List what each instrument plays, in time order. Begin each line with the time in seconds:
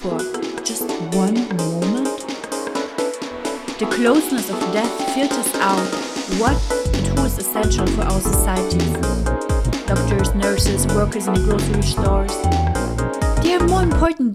Already playing: violin section A3 B3 E4 G#4, ambient pad B3 F#4, riser
0.05 ambient pad C#5
0.11 synth stab B3 E4 F#4 G#4 A4
0.19 wobble bass F#1, marimba F#4, open hi-hat
0.34 synth stab B3 E4 F#4 G#4 A4, marimba E4, cross-stick, closed hi-hat
0.43 snare
0.58 cross-stick, closed hi-hat
0.66 open hi-hat
0.81 wobble bass F#1, synth stab B3 E4 F#4 G#4 A4
0.89 wobble bass E1, violin section G3 D4 F#5, synth stab D4 E4 F#4 G4 A4, ambient pad E4, snare, closed hi-hat
1.12 synth stab D4 E4 F#4 G4 A4, marimba A4, open hi-hat
1.27 wobble bass E2, closed hi-hat
1.36 snare
1.51 cross-stick
1.58 wobble bass A#1, violin section G#3 C4 C#4 D#4, synth stab C#4 D#4 G#4 A#4 C5, ambient pad A#4, open hi-hat
1.80 synth stab C#4 D#4 G#4 A#4 C5, ambient pad C#6, snare, closed hi-hat
1.97 closed hi-hat
2.03 synth stab C#4 D#4 G#4 A#4 C5, ambient pad F5, open hi-hat
2.20 wobble bass A#1, closed hi-hat
2.29 snare
2.44 wobble bass A#1, cross-stick, closed hi-hat
2.52 synth stab C#4 D#4 G#4 A#4 C5, open hi-hat
2.67 cross-stick
2.75 wobble bass B1, violin section A3 D4 E4, ambient pad B3, synth stab C#4 D4 E4 A4 B4, snare, closed hi-hat
2.98 synth stab C#4 D4 E4 A4 B4, ambient pad F#4, marimba B4, snare, open hi-hat
3.13 wobble bass F#1, closed hi-hat
3.22 snare
3.45 synth stab C#4 D4 E4 A4 B4, snare, open hi-hat
3.68 violin section B3 E4 G#4, snare, closed hi-hat
3.83 synth stab B3 E4 F#4 G#4 A4
3.91 wobble bass F#1, marimba F#4, snare, open hi-hat
4.06 synth stab B3 E4 F#4 G#4 A4, closed hi-hat
4.11 ambient pad C#5, snare
4.30 closed hi-hat
4.38 snare, open hi-hat
4.53 wobble bass F#1, synth stab B3 E4 F#4 G#4 A4
4.61 wobble bass E1, violin section G3 D4 F#5, synth stab D4 E4 F#4 G4 A4, ambient pad E4, snare, closed hi-hat
4.76 snare
4.84 synth stab D4 E4 F#4 G4 A4, snare, open hi-hat
4.99 wobble bass E2, marimba G5, snare, closed hi-hat
5.08 marimba G5, snare
5.23 snare
5.31 wobble bass A#1, violin section G#3 C4 C#4 D#4, synth stab C#4 D#4 G#4 A#4 C5, ambient pad A#4, snare, open hi-hat
5.46 snare
5.54 synth stab C#4 D#4 G#4 A#4 C5, snare, closed hi-hat, swell
5.62 snare
5.69 snare, closed hi-hat
5.73 snare
5.77 synth stab C#4 D#4 G#4 A#4 D#5, snare, open hi-hat
5.85 snare
5.92 wobble bass A#1, synth stab C#4 D#4 G#4 A#4 D#5, snare, closed hi-hat
5.97 snare
6.01 snare
6.16 snare
6.32 snare
6.47 wobble bass B1, violin section A3 C#4 D4 E4, ambient pad B3, synth stab C#4 D4 E4 A4 B4, kick, closed hi-hat, crash
6.70 synth stab C#4 D4 E4 A4 B4, ambient pad F#4, marimba B4, open hi-hat
6.85 wobble bass F#1, kick, closed hi-hat
6.94 snare
7.17 synth stab C#4 D4 E4 A4 B4, open hi-hat
7.40 violin section B3 E4 G#4, closed hi-hat
7.55 synth stab B3 E4 F#4 G#4 A4
7.63 wobble bass F#1, marimba F#4, kick, open hi-hat
7.78 synth stab B3 E4 F#4 G#4 A4, marimba E4, cross-stick, closed hi-hat
7.83 ambient pad C#5, snare
8.02 cross-stick, closed hi-hat
8.10 open hi-hat
8.25 wobble bass F#1, synth stab B3 E4 F#4 G#4 A4
8.33 wobble bass E1, violin section G3 D4 F#5, synth stab D4 E4 F#4 G4 A4, ambient pad E4, kick, closed hi-hat
8.56 synth stab D4 E4 F#4 G4 A4, marimba A4, open hi-hat
8.71 wobble bass E2, closed hi-hat
8.80 snare
8.95 cross-stick
9.03 wobble bass A#1, violin section G#3 C4 C#4 D#4, synth stab C#4 D#4 G#4 A#4 C5, ambient pad A#4, open hi-hat
9.26 synth stab C#4 D#4 G#4 A#4 C5, closed hi-hat
9.41 closed hi-hat
9.48 synth stab C#4 D#4 G#4 A#4 C5, ambient pad C#6, kick, open hi-hat
9.54 ambient pad F5
9.64 wobble bass A#1, closed hi-hat
9.73 snare
9.88 wobble bass A#1, cross-stick, closed hi-hat
9.96 synth stab C#4 D#4 G#4 A#4 C5, open hi-hat
10.11 cross-stick
10.19 wobble bass B1, violin section A3 D4 E4, ambient pad B3, synth stab C#4 D4 E4 A4 B4, kick, closed hi-hat
10.34 ambient pad F#4
10.42 synth stab C#4 D4 E4 A4 B4, marimba B4, open hi-hat
10.58 wobble bass F#1, kick, closed hi-hat
10.66 snare
10.89 synth stab C#4 D4 E4 A4 B4, open hi-hat
11.12 violin section B3 E4 G#4, closed hi-hat
11.27 synth stab B3 E4 F#4 G#4 A4
11.35 wobble bass F#1, marimba F#4, kick, open hi-hat
11.45 ambient pad C#5
11.51 synth stab B3 E4 F#4 G#4 A4, cross-stick, closed hi-hat
11.59 snare
11.74 cross-stick, closed hi-hat
11.82 open hi-hat
11.97 wobble bass F#1, synth stab B3 E4 F#4 G#4 A4
12.05 wobble bass E1, violin section G3 D4 F#5, synth stab D4 E4 F#4 G4 A4, ambient pad E4, kick, closed hi-hat
12.29 synth stab D4 E4 F#4 G4 A4, open hi-hat
12.44 wobble bass E2, marimba G5, closed hi-hat
12.52 marimba G5, snare
12.67 cross-stick
12.75 wobble bass A#1, violin section G#3 C4 C#4 D#4, synth stab C#4 D#4 G#4 A#4 C5, ambient pad A#4, open hi-hat
12.98 synth stab C#4 D#4 G#4 A#4 C5, closed hi-hat
13.14 ambient pad F5, closed hi-hat
13.22 synth stab C#4 D#4 G#4 A#4 D#5, kick, open hi-hat
13.26 ambient pad C#6
13.37 wobble bass A#1, synth stab C#4 D#4 G#4 A#4 D#5, closed hi-hat
13.45 snare
13.60 wobble bass A#1, synth stab C#4 D#4 G#4 A#4 D#5, cross-stick, closed hi-hat
13.68 open hi-hat
13.83 cross-stick
13.91 wobble bass B1, violin section A3 D4 E4, ambient pad B3, synth stab C#4 D4 E4 A4 B4, kick, closed hi-hat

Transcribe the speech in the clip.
for just one moment? The closeness of death filters out what and who is essential for our societies. Doctors, nurses, workers in the grocery stores. They are more important